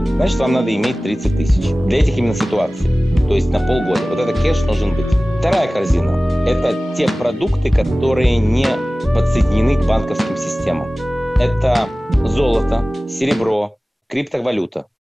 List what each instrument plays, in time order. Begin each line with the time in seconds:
Already playing: upright bass F1, reed electric piano F3 A#3 C4 D#4 G4, string machine F3 A#3 D#4 G4
0.05 flugelhorn A#4, closed hi-hat
0.46 closed hi-hat
0.82 snare, clap, closed hi-hat
1.23 upright bass G1, closed hi-hat
1.49 kick
1.56 reed electric piano F#3 C#4
1.61 upright bass F#1, string machine F#3 E4 G#4 B4, reed electric piano E4 G#4, closed hi-hat
1.66 reed electric piano B4
2.01 upright bass G#1, kick, closed hi-hat
2.41 snare, clap, closed hi-hat
2.76 upright bass D#1, closed hi-hat
3.12 reed electric piano E3 B3
3.16 upright bass E1, string machine E3 D4 F#4 A4, reed electric piano D4 F#4, kick, closed hi-hat
3.23 reed electric piano A4
3.52 flugelhorn G5
3.58 flugelhorn F#5, closed hi-hat
3.94 flugelhorn D5, snare, clap, closed hi-hat
4.34 upright bass E1, snare, closed hi-hat
4.69 flugelhorn D5, closed hi-hat
4.74 flugelhorn C#5
5.12 upright bass A1, kick, closed hi-hat
5.52 snare, clap, closed hi-hat
5.86 reed electric piano F3 C4, string machine D#4, closed hi-hat
5.90 upright bass F1, string machine F3 G4 A#4, reed electric piano D#4 G4, flugelhorn D#5, kick
5.96 reed electric piano A#4
6.29 closed hi-hat
6.70 closed hi-hat
7.06 snare, clap, closed hi-hat
7.47 upright bass G1, closed hi-hat
7.73 kick
7.81 reed electric piano E3 B3, closed hi-hat
7.86 upright bass E1, string machine E3 D4 F#4 A4, reed electric piano D4 F#4
7.91 reed electric piano A4
8.24 upright bass F#1, kick, closed hi-hat
8.64 flugelhorn B4, snare, clap, closed hi-hat
9.00 upright bass D#1, closed hi-hat
9.05 flugelhorn D5
9.34 reed electric piano E3 B3
9.40 upright bass E1, reed electric piano D4 F#4, kick, closed hi-hat
9.45 reed electric piano A4
9.82 flugelhorn C#5, closed hi-hat
10.18 snare, clap, closed hi-hat
10.58 upright bass E1, closed hi-hat
10.96 flugelhorn B4, closed hi-hat
11.36 upright bass A1, kick, closed hi-hat
11.71 flugelhorn B4
11.75 flugelhorn A4, snare, clap, closed hi-hat
12.09 reed electric piano F3 C4, closed hi-hat
12.14 upright bass F1, reed electric piano D#4 G4, flugelhorn G4, kick
12.20 reed electric piano A#4
12.53 flugelhorn G4, closed hi-hat
12.94 closed hi-hat
13.30 flugelhorn A#4, snare, clap, closed hi-hat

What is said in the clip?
значит, вам надо иметь 30 тысяч. Для этих именно ситуаций. То есть на полгода. Вот это кэш должен быть. Вторая корзина– это те продукты, которые не подсоединены к банковским системам. Это золото, серебро, криптовалюта.